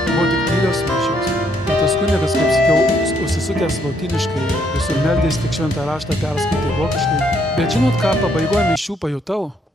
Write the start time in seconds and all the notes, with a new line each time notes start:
Already playing: F4
0.06 C2 A#3 D4 E4 A#4, kick, ride
0.46 A#1 G4 D5, kick, hi-hat pedal, ride
0.73 ride
0.86 A1 E4 C5, kick, ride
1.14 F4 D5
1.27 G1, kick, hi-hat pedal, ride
1.54 ride
1.67 F1 G4 D#5, kick, ride
1.93 muted upright bass stroke
2.07 F2 G4 D#5, kick, hi-hat pedal, ride
2.34 G4 E5, snare, ride
2.48 C2
2.75 snare
2.88 D2 A#3 E4 A4, kick, hi-hat pedal, ride
3.16 ride
3.28 F2, kick, ride
3.55 F3 D#4 A4 D5
3.69 A2, kick, hi-hat pedal, ride
3.94 muted upright bass stroke
4.09 G2 A4, kick, ride
4.35 A#4, snare
4.49 F2, kick, snare, hi-hat pedal, ride
4.54 C5
4.76 kick, ride
4.80 D5
4.89 C2, kick, snare, ride
4.94 D#5
5.16 F3 D#4 A4 D5, kick
5.30 A#1, kick, hi-hat pedal, ride
5.55 muted upright bass stroke, ride
5.70 A1, kick, ride
6.10 G1, kick, hi-hat pedal, ride
6.37 G#4, ride
6.51 F1 F3 D#4 A4 D5, kick, ride
6.69 C5
6.83 D#5
6.91 C2 G5, kick, hi-hat pedal, ride
7.19 F5, ride
7.32 A1 D#5, kick, ride
7.57 F3 D#4 A4 D5
7.62 G4
7.72 A#1 C5, kick, hi-hat pedal, ride
7.98 D#5, ride
8.12 C2 A#3 D#4 G4, kick, ride
8.17 D5
8.39 D#5, muted upright bass stroke, ride
8.52 D#2, kick, hi-hat pedal, ride
8.57 F5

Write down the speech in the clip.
Buvo tik tylios mišios. Ir tas kunigas, kaip sakiau, užsisukęs latiniškai, visur meldės, tik šventą raštą perskaitė vokiškai. Bet žinot, ką pabaigoje mišių pajutau?